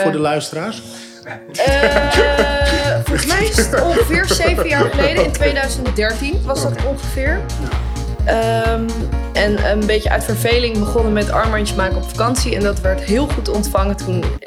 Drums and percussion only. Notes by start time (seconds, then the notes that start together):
1.68 kick, crash, tambourine, high conga
1.80 closed hi-hat
1.91 open hi-hat, tambourine
2.03 closed hi-hat, tambourine, high conga
2.13 kick, snare, clap, tambourine
2.37 open hi-hat, tambourine, high conga
2.50 closed hi-hat, tambourine
2.61 kick, tambourine
2.73 closed hi-hat, high conga
2.84 open hi-hat, tambourine
2.96 tambourine
3.07 kick, snare, clap, tambourine, high conga
3.31 open hi-hat, tambourine
3.42 kick, snare, tambourine, high conga
3.53 kick, tambourine
3.77 snare, open hi-hat, tambourine, high conga
3.89 snare, tambourine
4.00 kick, snare, clap, tambourine
4.12 snare, high conga
4.24 open hi-hat, tambourine
4.36 tambourine
4.46 kick, tambourine, high conga
4.59 open hi-hat
4.70 open hi-hat, tambourine
4.82 tambourine, high conga
4.93 kick, snare, clap, tambourine
5.05 closed hi-hat
5.16 open hi-hat, tambourine, high conga
5.28 kick, closed hi-hat, tambourine
5.39 kick, tambourine
5.51 closed hi-hat, high conga
5.63 open hi-hat, tambourine
5.75 closed hi-hat, tambourine
5.86 kick, snare, clap, tambourine, high conga
6.10 open hi-hat, tambourine
6.21 closed hi-hat, tambourine, high conga
6.33 kick, tambourine
6.45 closed hi-hat
6.56 open hi-hat, tambourine, high conga
6.69 tambourine
6.79 kick, snare, clap, tambourine
6.91 high conga
7.03 open hi-hat, tambourine
7.14 kick, snare, tambourine
7.26 kick, tambourine, high conga
7.49 snare, open hi-hat, tambourine
7.61 snare, tambourine, high conga
7.72 kick, snare, clap, tambourine
7.85 snare
7.96 open hi-hat, tambourine, high conga
8.08 tambourine
8.19 kick, tambourine
8.31 open hi-hat, high conga
8.42 open hi-hat, tambourine
8.54 tambourine
8.65 kick, snare, clap, tambourine, high conga
8.78 closed hi-hat
8.89 open hi-hat, tambourine
9.00 kick, closed hi-hat, tambourine, high conga
9.12 kick, tambourine, high conga
9.23 closed hi-hat
9.35 open hi-hat, tambourine
9.47 closed hi-hat, tambourine, high conga
9.57 kick, snare, clap, tambourine
9.59 tambourine
9.82 open hi-hat, tambourine, high conga
9.93 closed hi-hat, tambourine
10.05 kick, tambourine
10.17 closed hi-hat, high conga
10.28 open hi-hat, tambourine
10.30 tambourine
10.39 tambourine
10.51 kick, snare, clap, tambourine, high conga
10.75 open hi-hat, tambourine
10.86 kick, snare, tambourine, high conga
10.98 kick, tambourine
11.21 snare, open hi-hat, tambourine, high conga
11.33 snare, tambourine
11.44 kick, snare, clap, tambourine
11.56 snare, high conga
11.68 open hi-hat, tambourine
11.79 tambourine
11.91 kick, tambourine, high conga
12.03 open hi-hat
12.14 open hi-hat, tambourine
12.26 tambourine, high conga
12.37 kick, snare, clap, tambourine
12.50 closed hi-hat
12.61 open hi-hat, tambourine, high conga
12.73 kick, closed hi-hat, tambourine
12.84 kick, tambourine
12.96 closed hi-hat, high conga
13.07 open hi-hat, tambourine
13.19 closed hi-hat, tambourine
13.30 kick, snare, clap, tambourine, high conga
13.54 open hi-hat, tambourine
13.65 closed hi-hat, tambourine, high conga
13.77 kick, tambourine
13.89 closed hi-hat
14.01 open hi-hat, tambourine, high conga
14.13 tambourine
14.23 kick, snare, clap, tambourine
14.36 high conga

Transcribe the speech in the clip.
voor de luisteraars? volgens mij is het ongeveer zeven jaar geleden. In 2013 was okay. dat ongeveer. Ja. Um, en een beetje uit verveling begonnen met armbandjes maken op vakantie. En dat werd heel goed ontvangen toen,